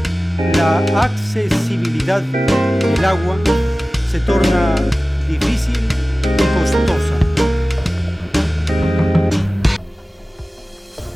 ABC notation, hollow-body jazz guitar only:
X:1
M:4/4
L:1/8
Q:"Swing" 1/4=123
K:Fm
V:1 name="Hollow-body jazz guitar"
z8 | z2 [Cc] [B,B] [A,A]2 [B,B]2 | z8 | z2 [Cc] [B,B] [A,A]2 [B,B]2 |
z8 |]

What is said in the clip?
la accesibilidad del agua se torna difícil y costosa.